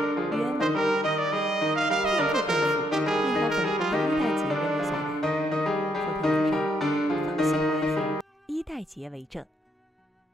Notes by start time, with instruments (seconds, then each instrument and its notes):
Already playing: grand piano D3 D4 D5, trumpet A#4
0.17 grand piano F3 F4 G#4
0.31 grand piano D3 D4 D5
0.60 grand piano D#3 D#4 D#5, trumpet C5
0.74 grand piano G3 G4 A#4, trumpet A#4
1.04 grand piano D#3 D#4 D#5, trumpet D#5
1.18 trumpet D5
1.32 grand piano G3 G4 G#4, trumpet D#5
1.61 grand piano D#3 D#4 D#5
1.76 trumpet F5
1.90 grand piano G3 G4 A#4, trumpet F5
2.05 trumpet D#5
2.18 grand piano D3 D4 D5, trumpet A#4
2.34 trumpet C5
2.48 grand piano F3 F4 G#4, trumpet A#4
2.62 grand piano D3 D4 D5
2.91 grand piano D#3 D#4 D#5, trumpet G4
3.06 grand piano G3 G4 A#4, trumpet G#4
3.35 grand piano D#3 D#4 D#5
3.50 trumpet A#4
3.64 grand piano G3 G4 G#4, trumpet G#4
3.79 trumpet F4
3.92 grand piano D#3 D#4 D#5, trumpet G4
4.08 trumpet D#4
4.21 grand piano G3 G4 A#4
4.50 grand piano D3 D4 D5, trumpet D4
4.79 grand piano F3 F4 G#4
4.93 grand piano D3 D4 D5
5.23 grand piano D#3 D#4 D#5
5.51 grand piano D#3 D#4 D#5
5.66 grand piano G3 G4 G#4
5.94 grand piano G3 G4 G#4
6.23 grand piano D#3 D#4 D#5
6.52 grand piano G3 G4 A#4
6.81 grand piano D3 D4 D5
7.10 grand piano F3 F4 G#4
7.38 grand piano D#3 D#4 D#5
7.53 grand piano D#3 D#4 D#5
7.82 grand piano D#3 D#4 D#5
7.96 grand piano G3 G4 G#4